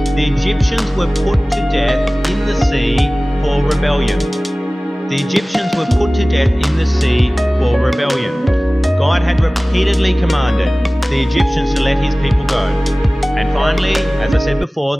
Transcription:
<<
  \new Staff \with { instrumentName = "Grand piano" } { \time 4/4 \key fis \major \tempo 4 = 82 fis''2 eis''8 dis''4 eis''8 | fis''2. r8 eis''8~ | eis''2 dis''8 cis''8 b'8 cis''8 | dis''2 r4. gis''8~ |
gis''2 fis''8 dis''8 cis''8 dis''8 | }
  \new Staff \with { instrumentName = "Clean electric guitar" } { \time 4/4 \key fis \major r1 | r1 | r1 | r2 ais'16 cis''16 dis''8 b'16 ais'8 r16 |
r1 | }
  \new Staff \with { instrumentName = "FM electric piano" } { \time 4/4 \key fis \major <cis' dis' gis' ais'>2.~ <cis' dis' gis' ais'>8 <cis' dis' gis' ais'>8~ | <cis' dis' gis' ais'>2.~ <cis' dis' gis' ais'>8 r8 | <b dis' fis' gis'>2.~ <b dis' fis' gis'>8 <cis' dis' fis' ais'>8~ | <cis' dis' fis' ais'>2.~ <cis' dis' fis' ais'>8 <cis' dis' gis' ais'>8~ |
<cis' dis' gis' ais'>2.~ <cis' dis' gis' ais'>8 <cis' dis' gis' ais'>8 | }
  \new Staff \with { instrumentName = "String section" } { \time 4/4 \key fis \major << { <fis cis' dis' ais'>1~ | <fis cis' dis' ais'>1 | <cis gis b fis'>2.~ <cis gis b fis'>8 ais8~ | ais2.~ ais8 <fis cis' ais'>8~ |
<fis cis' ais'>1 | } \\ { gis'1~ | gis'1 | dis'1~ | dis'2.~ dis'8 gis'8~ |
gis'2.~ gis'8 fis'8 | } >> }
  \new Staff \with { instrumentName = "808-style bass" } { \clef bass \time 4/4 \key fis \major fis,,8. fis,,4 fis,,4.~ fis,,16 fis,,8 | fis,,4.~ fis,,16 r2 r16 | cis,8. cis,4 cis,4 r8. b,,8 | fis,16. b,,16. b,,2~ b,,8. fis,,8~ |
fis,,8. fis,,4 fis,,4.~ fis,,16 fis,,8 | }
  \new DrumStaff \with { instrumentName = "Drums" } \drummode { \time 4/4 hh8. bd16 <hc hh>8 hh16 bd16 hh8. ss16 <hc hh>8 bd8 | <hh bd>4 \tuplet 3/2 { hh16 r16 r16 hh16 hh16 hh16 } hh4 hh16 sn16 sn16 sn16 | <hh bd>8. bd16 <hc hh>8 hh16 bd16 hh8. ss16 <hc hh>8 bd8 | hh8. bd16 <hc hh>8 hh8 hh8. ss16 <hc hh>8 bd8 |
hh8. bd16 <hc hh>8 hh16 bd16 hh8. ss16 <hc hh>8 bd8 | }
>>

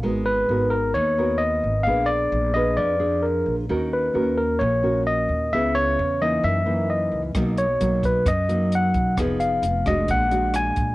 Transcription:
<<
  \new Staff \with { instrumentName = "Tine electric piano" } { \time 4/4 \key gis \minor \tempo 4 = 131 r8 b'4 ais'8 cis''4 dis''4 | eis''8 d''4 dis''8 d''4 ais'8. r16 | r8 b'4 ais'8 cis''4 dis''4 | e''8 cis''4 dis''8 e''4 dis''8. r16 |
r8 cis''4 b'8 dis''4 fis''4 | r8 f''4 ees''8 fis''4 gis''4 | }
  \new Staff \with { instrumentName = "Nylon-string guitar" } { \time 4/4 \key gis \minor << { <b fis' ais'>4 <b fis' ais'>4 r8 <b fis' ais'>4. | <d' gis' b'>4. <d' gis' b'>4 <d' gis'>4. | <cis' fis' ais'>4 <cis' fis' ais'>4 r8 <cis' fis' ais'>4. | <b e' gis'>4 r8 <e ais dis'>4 <e ais dis'>4. |
<fis ais dis'>8 r8 <fis ais dis'>4 r8 <fis ais dis'>4. | <ces' ees' aes'>4 r8 <aes d' fis'>4 <gis d' fis'>4. | } \\ { gis2 dis2 | ais2 eis2 | dis2 ais,2 | cis2 fis,2 |
b,2 fis,2 | f2 ais,2 | } >> }
  \new Staff \with { instrumentName = "Upright bass" } { \clef bass \time 4/4 \key gis \minor gis,,4 gis,,4 dis,4. gis,,8 | ais,,4 ais,,4 eis,4. ais,,8 | dis,4 dis,4 ais,,4. dis,8 | cis,4 e,4 fis,4. cis,8 |
b,,4 b,,4 fis,4. b,,8 | f,,4 f,,4 ais,,4. ais,,8 | }
  \new DrumStaff \with { instrumentName = "Drums" } \drummode { \time 4/4 r4 r4 r4 r4 | r4 r4 r4 r4 | r4 r4 r4 r4 | r4 r4 r4 r4 |
<hh bd ss>8 hh8 hh8 <hh bd>8 <hh bd ss>8 hh8 hh8 <hh bd>8 | <hh bd ss>8 hh8 hh8 <hh bd ss>8 <hh bd>8 hh8 <hh ss>8 <hh bd>8 | }
>>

